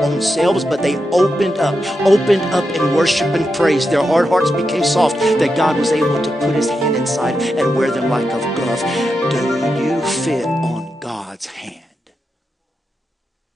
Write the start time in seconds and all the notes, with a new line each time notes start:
Already playing: F4 C5
0.00 D4 A4
0.11 A3 E4
0.25 E5 F5
0.38 F3 F4 A4 A5
0.52 C3 C4
0.65 E5
0.78 F3 D4 F4 G#4 G5
0.92 G#3 C4
1.05 G#4
1.18 D3 G4 C5 D6
1.32 G3 F4
1.44 D5
1.58 D3 D4 G4 F5
1.72 G#3 F4
1.85 D5 G5
1.99 G3 G4 G#5
2.13 C3 C4
2.25 D5 F5
2.39 F3 D4 G5
2.53 G#3 C4
2.66 G#4
2.79 D3 G4 C5 D6
2.93 G3 F4
3.06 D5
3.20 D3 D4 G4 F5
3.33 G#3 F4
3.46 D5 G5
3.60 G3 G4 G#5
3.73 C3 C4
3.86 D5 F5
4.00 F3 D4 A4 A5
4.14 A#3 C4
4.26 A#4
4.40 D3 A4 C5 D6
4.54 A3 F4
4.67 D5
4.80 D3 D4 A4 F5
4.95 A#3 F4
5.07 D5 A5
5.20 A3 A4 A#5
5.35 C3 C4
5.46 D5 F5
5.60 F3 D4 A5
5.75 A#3 C4
5.86 A#4
6.00 D3 A4 C5 D6
6.14 A3 F4
6.28 D5
6.41 D3 D4 A4 F5
6.55 A#3 F4
6.68 D5 A5
6.81 A3 A4 A#5
6.95 C3 C4
7.08 D5 F5
7.21 F3 D4 F4 A#4 G5
7.35 A#3 C4
7.48 A#4
7.61 D3 G4 C5 D6
7.75 G3 F4
7.88 D5 F6
8.01 D3 D4 G4 F5
8.15 A#3 F4
8.28 D5 G5
8.42 G3 G4 A#5
8.55 C3 C4
8.68 D5 F5
8.82 F3 D4 G5
8.95 A#3 C4
9.09 A#4
9.22 D3 G4 C5 D6
9.35 G3 F4
9.49 D5 F6
9.62 D3 D4 G4 F5
9.76 A#3 F4
9.89 D5 G5
10.03 G3 G4 A#5
10.16 C3 C4
10.29 D5 F5
10.43 E3 E4 D5 A5